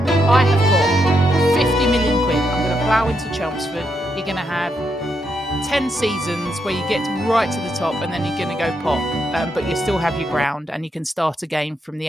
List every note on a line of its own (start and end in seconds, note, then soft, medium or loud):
0.05 0.74 G1 medium
0.05 0.74 G2 loud
0.05 0.78 B3 medium
0.05 0.79 E4 medium
0.05 0.16 E4 loud
0.09 0.71 G2 medium
0.09 0.17 E4 loud
0.09 0.18 E4 medium
0.09 0.32 E5 loud
0.33 0.43 E4 medium
0.33 0.38 F#4 medium
0.33 0.45 F#4 medium
0.33 0.46 F#5 loud
0.44 0.57 G4 medium
0.44 0.59 G5 loud
0.56 0.67 E4 medium
0.56 0.81 A4 loud
0.56 0.83 A4 loud
0.56 0.83 A5 loud
0.78 1.52 C#4 medium
0.78 1.53 E4 medium
0.78 1.54 F#4 medium
0.78 1.06 A#4 loud
0.83 1.48 F#1 medium
0.83 1.45 F#2 medium
0.83 1.48 F#2 loud
0.83 0.91 E4 medium
0.83 0.91 A#5 loud
1.05 1.16 E4 medium
1.05 1.31 F#4 medium
1.05 1.14 F#4 medium
1.05 1.32 F#5 loud
1.31 1.41 E4 medium
1.31 1.56 A#4 loud
1.31 1.55 A#4 medium
1.31 1.57 A#5 loud
1.53 2.22 B1 medium
1.53 2.99 B3 medium
1.53 3.00 D4 medium
1.53 1.65 D4 medium
1.53 3.01 F#4 medium
1.53 2.30 B4 loud
1.53 2.29 B4 loud
1.57 2.22 B2 medium
1.57 2.20 B2 medium
1.57 2.78 B5 loud
1.82 1.90 D4 medium
2.06 2.14 D4 medium
2.29 2.97 B1 medium
2.29 2.94 B2 medium
2.29 2.97 B2 medium
2.29 2.40 D4 medium
2.29 2.76 D5 medium
2.29 2.82 F#5 medium
2.57 2.65 D4 medium
2.80 2.88 D4 medium
2.80 3.04 E5 medium
2.80 3.05 G5 medium
3.00 3.73 A3 soft
3.00 3.74 D4 soft
3.00 3.76 F#4 soft
3.00 3.53 F#5 medium
3.05 3.13 D2 soft
3.05 3.27 D3 soft
3.05 3.13 D3 soft
3.05 3.29 D4 soft
3.05 3.28 A4 soft
3.05 3.54 A5 medium
3.29 3.38 D2 soft
3.29 3.37 D3 soft
3.29 3.52 D3 soft
3.29 3.55 F#4 soft
3.29 3.54 D5 soft
3.53 3.62 D2 soft
3.53 3.76 D3 soft
3.53 3.62 D3 soft
3.53 3.80 D4 soft
3.53 3.77 A4 soft
3.53 3.78 E5 soft
3.53 3.78 G5 medium
3.74 3.86 C#3 soft
3.74 4.46 A3 soft
3.74 4.48 E4 soft
3.74 4.49 G4 soft
3.74 4.01 A4 soft
3.74 4.26 D5 soft
3.74 4.26 F#5 medium
3.79 3.87 C#2 soft
3.79 4.01 C#3 soft
3.79 4.02 E4 soft
4.02 4.11 C#2 soft
4.02 4.11 C#3 soft
4.02 4.26 C#3 soft
4.02 4.28 G4 soft
4.02 4.27 C#5 soft
4.26 4.35 C#2 soft
4.26 4.35 C#3 soft
4.26 4.50 C#3 soft
4.26 4.53 E4 soft
4.26 4.50 A4 soft
4.26 4.34 C#5 soft
4.26 4.51 E5 soft
4.48 4.59 D2 soft
4.48 4.59 D3 soft
4.48 5.91 A3 soft
4.48 5.93 F#4 soft
4.48 4.74 A4 soft
4.48 5.00 D5 medium
4.52 4.74 D3 soft
4.52 4.76 D4 soft
4.52 5.00 A4 soft
4.75 4.84 D2 soft
4.75 4.84 D3 soft
4.75 4.98 D3 soft
4.75 5.01 F#4 soft
4.75 5.00 D5 soft
5.00 5.09 D2 soft
5.00 5.08 D3 soft
5.00 5.23 D3 soft
5.00 5.26 D4 soft
5.00 5.25 A4 soft
5.00 5.08 D5 soft
5.00 5.24 F#5 medium
5.23 5.34 D2 soft
5.23 5.33 D3 soft
5.23 5.48 D3 soft
5.23 5.50 F#4 soft
5.23 5.49 D5 soft
5.23 5.72 G5 medium
5.23 5.75 B5 medium
5.48 5.58 D2 soft
5.48 5.57 D3 soft
5.48 5.72 D3 soft
5.48 5.72 D4 soft
5.48 5.71 A4 soft
5.73 5.82 D2 soft
5.73 5.81 D3 soft
5.73 5.96 D3 soft
5.73 5.98 F#4 soft
5.73 5.98 D5 soft
5.73 5.81 A5 soft
5.73 5.98 C#6 medium
5.94 6.06 G1 soft
5.94 6.06 G2 soft
5.94 6.66 B3 soft
5.94 6.21 B3 soft
5.94 6.67 D4 soft
5.94 6.68 G4 soft
5.94 6.20 B4 soft
5.94 6.45 B5 medium
5.94 6.47 D6 medium
5.99 6.20 G2 soft
6.21 6.30 G1 soft
6.21 6.29 G2 soft
6.21 6.44 G2 soft
6.21 6.46 D4 soft
6.21 6.46 D5 soft
6.45 6.54 G1 soft
6.45 6.53 G2 soft
6.45 6.68 G2 soft
6.45 6.71 B3 soft
6.45 6.70 B4 soft
6.45 6.54 A5 medium
6.45 6.72 C#6 medium
6.67 6.78 F#1 soft
6.67 6.78 F#2 medium
6.67 7.39 C4 soft
6.67 6.93 C4 soft
6.67 7.39 D4 soft
6.67 7.41 A4 soft
6.67 6.93 C5 soft
6.67 7.17 G5 medium
6.67 7.18 B5 medium
6.71 6.92 F#2 soft
6.94 7.03 F#1 soft
6.94 7.02 F#2 soft
6.94 7.17 F#2 soft
6.94 7.19 D4 soft
6.94 7.19 D5 soft
7.18 7.27 F#1 soft
7.18 7.26 F#2 soft
7.18 7.41 F#2 soft
7.18 7.44 C4 soft
7.18 7.43 C5 soft
7.18 7.43 F#5 medium
7.18 7.44 A5 medium
7.39 7.51 G2 soft
7.39 8.82 B3 soft
7.39 8.83 D4 soft
7.39 8.83 B4 soft
7.39 7.65 B4 soft
7.39 7.91 G5 medium
7.43 7.51 G1 medium
7.43 7.65 G2 soft
7.43 7.66 B3 soft
7.43 7.92 D5 medium
7.66 7.76 G1 soft
7.66 7.74 G2 soft
7.66 7.89 G2 soft
7.66 7.92 D4 soft
7.66 7.92 D5 soft
7.91 8.00 G1 soft
7.91 7.99 G2 soft
7.91 8.14 G2 soft
7.91 8.16 B3 soft
7.91 8.16 B4 soft
7.91 8.15 G5 medium
7.91 7.99 B5 medium
8.15 8.24 G1 medium
8.15 8.23 G2 medium
8.15 8.38 G2 soft
8.15 8.40 D4 soft
8.15 8.40 D5 soft
8.15 8.64 D5 medium
8.15 8.63 G5 medium
8.40 8.48 G1 soft
8.40 8.48 G2 soft
8.40 8.62 G2 soft
8.40 8.63 B3 soft
8.40 8.63 B4 soft
8.64 8.72 G1 medium
8.64 8.72 G2 medium
8.64 8.86 G2 soft
8.64 8.89 D4 soft
8.64 8.88 D5 soft
8.64 8.87 F#5 medium
8.64 8.72 A5 medium
8.83 9.56 B3 soft
8.83 9.56 F#4 soft
8.83 9.57 B4 soft
8.87 9.09 D2 soft
8.87 8.96 D2 medium
8.87 8.97 D2 medium
8.87 9.11 B3 medium
8.87 9.10 B4 soft
8.87 9.35 F#5 medium
8.87 9.35 B5 medium
9.11 9.33 D2 soft
9.11 9.20 D2 medium
9.11 9.21 D2 medium
9.11 9.37 D4 soft
9.11 9.36 D5 soft
9.35 9.44 D2 medium
9.35 9.58 D2 soft
9.35 9.45 D2 soft
9.35 9.60 B3 soft
9.35 9.60 B4 soft
9.35 9.61 E5 medium
9.35 9.44 G5 medium
9.56 10.28 E4 soft
9.56 10.29 F#4 soft
9.56 10.30 A#4 soft
9.56 10.10 F#5 medium
9.60 9.69 C#2 medium
9.60 9.83 F#4 soft
9.60 9.83 A#4 soft
9.60 10.08 C#5 medium
9.85 9.93 C#2 soft
9.85 9.93 C#2 medium
9.85 10.09 E4 soft
9.85 10.09 C#5 soft
10.08 10.17 C#2 medium
10.08 10.34 F#4 medium
10.08 10.33 A#4 medium
10.08 10.17 C#5 medium
10.08 10.33 E5 medium
10.29 10.44 D4 soft
10.29 10.44 F#4 soft
10.29 10.44 B4 soft
10.33 10.41 D2 medium
10.33 10.44 D2 soft
10.33 10.42 D2 medium
10.33 10.44 B3 medium
10.33 10.44 B4 medium
10.33 10.44 D5 medium